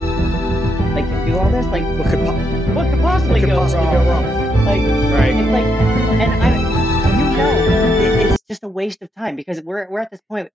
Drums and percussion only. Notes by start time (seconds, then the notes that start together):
0.18 taiko
0.64 taiko low-mid
0.80 taiko
1.27 taiko low-mid
1.42 taiko
2.05 taiko
2.52 taiko low-mid
2.68 taiko
3.14 taiko low-mid
3.30 taiko
3.92 taiko
4.39 taiko low-mid
4.55 taiko
5.02 taiko low-mid
5.18 taiko
5.80 taiko
5.95 taiko high
6.11 taiko high
6.27 taiko low
6.42 taiko
6.90 taiko low-mid
7.05 taiko
7.68 taiko
8.14 taiko low-mid
8.30 taiko